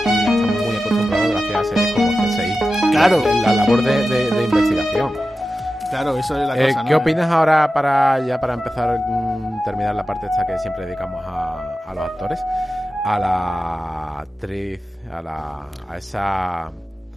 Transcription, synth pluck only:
0, 0, Header, 1, 2, 480
1, 0, Start_track
1, 0, Tempo, 425532
1, 67, Time_signature, 4, 2, 24, 8
1, 15362, End_track
2, 0, Start_track
2, 0, Title_t, "Synth pluck"
2, 0, Program_c, 0, 84
2, 0, Note_on_c, 0, 63, 84
2, 0, Note_on_c, 0, 68, 94
2, 65, Note_on_c, 0, 56, 92
2, 307, Note_on_c, 0, 58, 94
2, 535, Note_off_c, 0, 56, 0
2, 546, Note_off_c, 0, 63, 0
2, 548, Note_on_c, 0, 56, 84
2, 1012, Note_off_c, 0, 56, 0
2, 1026, Note_off_c, 0, 68, 0
2, 1026, Note_on_c, 0, 56, 93
2, 1268, Note_on_c, 0, 63, 82
2, 1507, Note_off_c, 0, 58, 0
2, 1747, Note_on_c, 0, 68, 89
2, 1973, Note_off_c, 0, 56, 0
2, 1987, Note_on_c, 0, 56, 95
2, 2226, Note_on_c, 0, 58, 84
2, 2452, Note_off_c, 0, 56, 0
2, 2466, Note_on_c, 0, 56, 86
2, 2467, Note_off_c, 0, 63, 0
2, 2933, Note_off_c, 0, 56, 0
2, 2946, Note_on_c, 0, 56, 96
2, 2947, Note_off_c, 0, 68, 0
2, 3187, Note_on_c, 0, 63, 83
2, 3426, Note_off_c, 0, 58, 0
2, 3669, Note_on_c, 0, 68, 92
2, 3893, Note_off_c, 0, 56, 0
2, 3906, Note_on_c, 0, 56, 96
2, 4146, Note_on_c, 0, 58, 86
2, 4373, Note_off_c, 0, 56, 0
2, 4387, Note_off_c, 0, 63, 0
2, 4387, Note_on_c, 0, 56, 89
2, 4854, Note_off_c, 0, 56, 0
2, 4867, Note_off_c, 0, 68, 0
2, 4868, Note_on_c, 0, 56, 93
2, 5104, Note_on_c, 0, 63, 95
2, 5346, Note_off_c, 0, 58, 0
2, 5586, Note_on_c, 0, 68, 91
2, 5825, Note_off_c, 0, 63, 0
2, 5826, Note_off_c, 0, 68, 0
2, 5827, Note_off_c, 0, 56, 0
2, 15362, End_track
0, 0, End_of_file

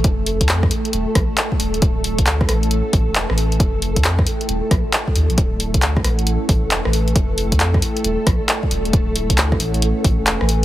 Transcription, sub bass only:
0, 0, Header, 1, 2, 480
1, 0, Start_track
1, 0, Tempo, 444444
1, 46, Time_signature, 4, 2, 24, 8
1, 11492, End_track
2, 0, Start_track
2, 0, Title_t, "Sub bass"
2, 0, Program_c, 0, 38
2, 46, Note_on_c, 0, 29, 93
2, 440, Note_on_c, 0, 41, 77
2, 456, Note_off_c, 0, 29, 0
2, 745, Note_off_c, 0, 41, 0
2, 1005, Note_on_c, 0, 27, 95
2, 1136, Note_off_c, 0, 27, 0
2, 1245, Note_on_c, 0, 34, 86
2, 1376, Note_off_c, 0, 34, 0
2, 1726, Note_on_c, 0, 27, 98
2, 1940, Note_off_c, 0, 27, 0
2, 1966, Note_on_c, 0, 26, 93
2, 2360, Note_on_c, 0, 38, 80
2, 2376, Note_off_c, 0, 26, 0
2, 2683, Note_on_c, 0, 33, 84
2, 2700, Note_off_c, 0, 38, 0
2, 3041, Note_off_c, 0, 33, 0
2, 3165, Note_on_c, 0, 33, 88
2, 3296, Note_off_c, 0, 33, 0
2, 3319, Note_on_c, 0, 28, 101
2, 3512, Note_off_c, 0, 28, 0
2, 3560, Note_on_c, 0, 33, 96
2, 3865, Note_off_c, 0, 33, 0
2, 3887, Note_on_c, 0, 29, 100
2, 4281, Note_on_c, 0, 41, 81
2, 4297, Note_off_c, 0, 29, 0
2, 4585, Note_off_c, 0, 41, 0
2, 4846, Note_on_c, 0, 27, 90
2, 4977, Note_off_c, 0, 27, 0
2, 5086, Note_on_c, 0, 34, 88
2, 5217, Note_off_c, 0, 34, 0
2, 5566, Note_on_c, 0, 39, 87
2, 5696, Note_off_c, 0, 39, 0
2, 5719, Note_on_c, 0, 34, 87
2, 5792, Note_off_c, 0, 34, 0
2, 5807, Note_on_c, 0, 26, 93
2, 6201, Note_on_c, 0, 38, 79
2, 6218, Note_off_c, 0, 26, 0
2, 6528, Note_on_c, 0, 33, 79
2, 6544, Note_off_c, 0, 38, 0
2, 6883, Note_off_c, 0, 33, 0
2, 7007, Note_on_c, 0, 33, 86
2, 7137, Note_off_c, 0, 33, 0
2, 7161, Note_on_c, 0, 28, 98
2, 7353, Note_off_c, 0, 28, 0
2, 7402, Note_on_c, 0, 33, 94
2, 7706, Note_off_c, 0, 33, 0
2, 7728, Note_on_c, 0, 29, 96
2, 8122, Note_on_c, 0, 41, 79
2, 8138, Note_off_c, 0, 29, 0
2, 8426, Note_off_c, 0, 41, 0
2, 8687, Note_on_c, 0, 27, 88
2, 8817, Note_off_c, 0, 27, 0
2, 8926, Note_on_c, 0, 34, 90
2, 9057, Note_off_c, 0, 34, 0
2, 9406, Note_on_c, 0, 27, 99
2, 9620, Note_off_c, 0, 27, 0
2, 9647, Note_on_c, 0, 26, 100
2, 10041, Note_on_c, 0, 38, 80
2, 10057, Note_off_c, 0, 26, 0
2, 10345, Note_off_c, 0, 38, 0
2, 10366, Note_on_c, 0, 33, 82
2, 10722, Note_off_c, 0, 33, 0
2, 10847, Note_on_c, 0, 33, 91
2, 10977, Note_off_c, 0, 33, 0
2, 11002, Note_on_c, 0, 28, 104
2, 11194, Note_off_c, 0, 28, 0
2, 11241, Note_on_c, 0, 33, 96
2, 11492, Note_off_c, 0, 33, 0
2, 11492, End_track
0, 0, End_of_file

